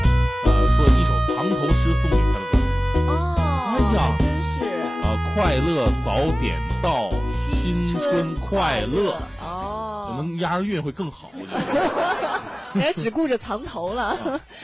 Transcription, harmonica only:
X:1
M:4/4
L:1/16
Q:1/4=72
K:B
V:1 name="Harmonica"
B2 d6 c2 B6 | G2 A4 G8 A2- | A2 B4 d2 B3 c3 B2- | B12 z4 |]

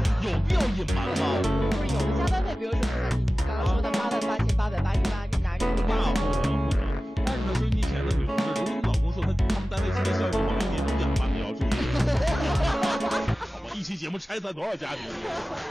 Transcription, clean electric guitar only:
X:1
M:4/4
L:1/16
Q:"Swing 16ths" 1/4=108
K:F#m
V:1 name="Clean electric guitar"
z3 [A,CEF] z4 [A,CEB] z [A,CEA] [A,CEB] z2 [A,CEG]2- | [A,CEG]3 [A,CEG] z6 z [A,CEG]2 [A,CEG] [A,CEG] z | z3 [A,CEF] z4 [A,CEB] z [A,CEA] [A,CEB] z2 [A,CEG]2- | [A,CEG]3 [A,CEG] z6 z [A,CEG]2 [A,CEG] [A,CEG] z |
z3 [A,CEF] z4 [A,CEB] z [A,CEA] [A,CEB] z2 [A,CEG]2- | [A,CEG]3 [A,CEG] z6 z [A,CEG]2 [A,CEG] [A,CEG] z |]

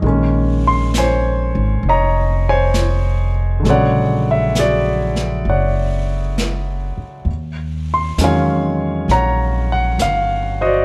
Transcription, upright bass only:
X:1
M:4/4
L:1/8
Q:"Swing" 1/4=66
K:Bbm
V:1 name="Upright bass" clef=bass
B,,,3 A,,, F,,,4 | B,,,4 ^F,,,3 z | E,,2 _F,,2 B,,,2 =G,,,2 |]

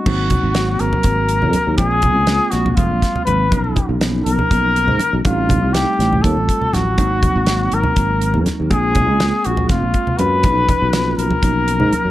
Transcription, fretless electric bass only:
X:1
M:7/8
L:1/16
Q:1/4=121
K:Abmix
V:1 name="Fretless electric bass" clef=bass
A,,,2 z A,,,3 A,,, z A,,,3 F,, z E,, | B,,,3 D,,2 z B,,,2 F,,, B,,, z2 A,,,2 | =B,,,2 z B,,,3 B,,, z B,,,3 A,, z B,,, | =A,,,3 C,,2 z A,,,2 E,, A,,, z2 A,,,2 |
A,,,2 z A,,,3 A,,, z A,,,3 F,, z E,, | B,,,3 D,,2 z B,,,2 F,,, B,,, z2 G,,2 | =B,,,2 z B,,,3 B,,, z B,,,3 A,, z ^F,, |]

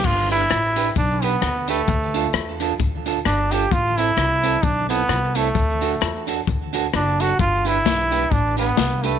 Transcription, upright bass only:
X:1
M:4/4
L:1/8
Q:"Swing" 1/4=130
K:Gmix
V:1 name="Upright bass" clef=bass
G,,,2 A,,,2 B,,,2 D,,2 | D,,2 E,,2 D,,2 G,,,2 | A,,,2 C,,2 B,,,2 C,,2 | D,,2 E,,2 D,,2 ^F,,,2 |
G,,,2 B,,,2 A,,,2 C,,2 |]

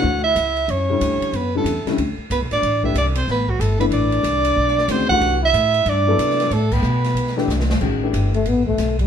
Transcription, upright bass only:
X:1
M:4/4
L:1/8
Q:"Swing" 1/4=185
K:Amix
V:1 name="Upright bass" clef=bass
D,,2 C,,2 F,,2 D,, z | F,,2 E,, z D,, z (3C,, B,,, A,,, | A,,,2 =C,,2 A,,,2 G,,,2 | A,,,2 =C,,2 B,,,2 D,,2 |
=C,,2 A,,2 G,,2 =C,2 | A,,2 B,,2 B,,,2 =C,,2 | [K:Clyd] A,,,2 G,,,2 A,,,2 B,,,2 |]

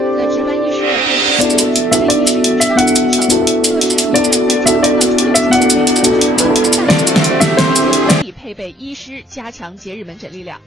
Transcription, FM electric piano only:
X:1
M:4/4
L:1/16
Q:1/4=175
K:Em
V:1 name="FM electric piano"
[CDEGA]16 | [B,DEFA]6 [B,DEFA] [B,DEFA]8- [B,DEFA] | [B,DEFA]6 [B,DEFA] [B,DEFA]8- [B,DEFA] | [B,DEFA]6 [B,DEFA] [B,DFA]8- [B,DFA] |
[B,DEFA]6 [B,DEFA] [B,DEFA]3 [B,DEFB] [B,DEFA]4- [B,DEFA] | [CDEGA]6 [CDEGA] [CDEGA]8- [CDEGA] |]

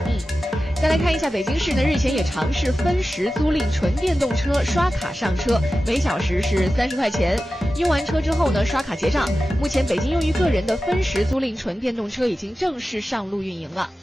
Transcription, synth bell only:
X:1
M:4/4
L:1/16
Q:"Swing 16ths" 1/4=127
K:Cmix
V:1 name="Synth bell"
d z d d z d d z d d z d d z d d | z d d z d d z d d z d d z d d z | d d z d d z d d z d d z d d z d | d z d d z d d z d d z a d z f d' |
d z d d z d d z d d z d d z d d | z d d z d d z d d z d d z d d z |]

